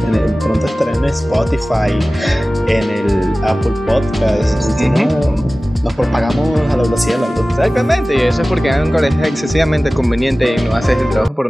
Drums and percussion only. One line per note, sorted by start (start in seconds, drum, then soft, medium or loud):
0.00 shaker medium
0.13 kick loud
0.13 shaker medium
0.27 shaker soft
0.40 shaker medium
0.54 mid tom medium
0.54 shaker medium
0.67 snare medium
0.67 shaker medium
0.82 shaker soft
0.93 kick loud
0.93 shaker medium
1.08 shaker medium
1.20 shaker medium
1.34 mid tom medium
1.34 shaker soft
1.46 kick loud
1.46 shaker medium
1.62 shaker medium
1.74 shaker medium
1.88 shaker soft
2.00 snare medium
2.00 shaker medium
2.14 mid tom medium
2.14 shaker medium
2.27 kick loud
2.27 shaker medium
2.42 shaker soft
2.55 shaker medium
2.68 mid tom medium
2.68 shaker medium
2.81 snare medium
2.81 shaker medium
2.96 shaker soft
3.07 kick medium
3.07 shaker medium
3.22 shaker medium
3.35 shaker medium
3.48 mid tom medium
3.48 shaker soft
3.61 kick loud
3.61 shaker medium
3.75 shaker soft
3.89 shaker medium
4.02 shaker soft
4.13 snare medium
4.13 shaker medium
4.28 mid tom medium
4.28 shaker soft
4.41 kick loud
4.41 shaker medium
4.56 shaker soft
4.69 shaker medium
4.83 shaker medium
4.96 snare medium
4.96 shaker medium
5.09 mid tom medium
5.09 shaker soft
5.22 kick loud
5.22 shaker medium
5.37 shaker medium
5.49 shaker medium
5.63 shaker soft
5.75 kick medium
5.75 shaker medium
5.89 mid tom medium
5.89 shaker medium
6.03 shaker medium
6.18 shaker soft
6.30 snare medium
6.30 shaker medium
6.44 shaker medium
6.56 kick loud
6.56 shaker medium
6.70 mid tom medium
6.70 shaker soft
6.84 shaker medium
6.97 shaker medium
7.09 snare medium
7.09 shaker medium
7.25 shaker soft
7.36 kick medium
7.36 shaker medium
7.50 mid tom medium
7.50 shaker soft
7.64 shaker medium
7.77 shaker soft
7.89 kick medium
7.89 shaker medium
8.05 shaker soft
8.18 shaker medium
8.30 mid tom medium
8.30 shaker soft
8.44 snare medium
8.44 shaker medium
8.57 shaker soft
8.70 kick loud
8.70 shaker medium
8.85 shaker soft
8.98 shaker medium
9.10 mid tom medium
9.10 shaker medium
9.24 snare medium
9.24 shaker medium
9.38 shaker soft
9.50 kick medium
9.50 shaker medium
9.64 shaker medium
9.77 kick medium
9.77 shaker medium
9.90 mid tom medium
9.90 shaker soft
10.03 kick medium
10.03 shaker medium
10.18 shaker soft
10.30 shaker medium
10.46 shaker soft
10.57 snare medium
10.57 shaker medium
10.70 mid tom medium
10.70 shaker medium
10.83 kick loud
10.83 closed hi-hat medium
10.83 crash loud
10.83 shaker medium
10.98 shaker soft
11.11 shaker medium
11.25 closed hi-hat medium
11.25 mid tom medium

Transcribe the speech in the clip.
En, pronto estará en Spotify, en el Apple Podcast. Nos propagamos a la velocidad de la luz. Exactamente, y eso es porque Anchor es excesivamente conveniente y no haces el trabajo por